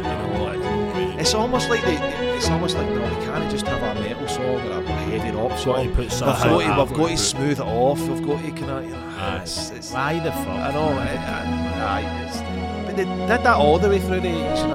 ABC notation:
X:1
M:4/4
L:1/16
Q:1/4=98
K:E
V:1 name="Violin section"
a2 a2 a2 a2 a2 a2 a2 a2 | g2 g2 g2 g2 f2 f2 f2 f2 | a2 a2 a2 a2 g2 g2 a2 a2 | g2 g2 g2 g2 g2 g2 g2 g2 |
g4 g4 g8 | f4 f8 f4 |]
V:2 name="Violin section"
[Bf]2 [Bf]2 [Bf]2 [Bf]2 [Bf]2 [Bf]2 [Bf]2 [Bf]2 | [Be]2 [Be]2 [Be]2 [Be]2 [cf]2 [cf]2 [cf]2 [cf]2 | [^Bf]2 [Bf]2 [Bf]2 [Bf]2 [=Be]2 [Be]2 [Bf]2 [Bf]2 | [Be]2 [Be]2 [Be]2 [Be]2 [Be]2 [Be]2 [Be]2 [Be]2 |
e4 e4 e8 | c4 c8 c4 |]
V:3 name="Viola section"
D E F2 G2 F2 B A c2 B c B2 | E F G2 A2 G2 c B A2 G2 F2 | D E F2 G2 F2 B A G2 F E D2 | E12- E2 z2 |
B4 B4 B8 | ^A4 A8 A2 G2 |]
V:4 name="Cello section"
D, E, F,2 G,2 F,2 B, A, C2 B, C B,2 | E, F, G,2 A,2 G,2 C B, A,2 G,2 F,2 | D, E, F,2 G,2 F,2 B, A, G,2 F, E, D,2 | E,12 B,2 D2 |
C2 B, C B,2 C2 B, A, B,2 C2 B,2 | ^A, F, G,2 F,3 A, G, E, F,2 A,2 D2 |]
V:5 name="Double bass section" clef=bass
D,,2 D,,2 D,,2 D,,2 D,,2 D,,2 D,,2 D,,2 | E,,2 E,,2 E,,2 E,,2 E,,2 E,,2 E,,2 E,,2 | D,,2 D,,2 D,,2 D,,2 B,,,2 B,,,2 B,,,2 B,,,2 | E,,2 E,,2 E,,2 E,,2 E,,2 E,,2 E,,2 E,,2 |
E,,16 | E,,16 |]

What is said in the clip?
You they're, know, they're, they're no great. It's almost like they, they- it's almost like no, we can't just have a metal song or a heavy rock We've song. got to put We've got, to, we've I've got to put- smooth it off. We've got to kind of, you know, Aye. it's, it's, Why the fuck? I know, man? I don't I- get it, man. Aye, it's, but they did that all the way through the eighties. You know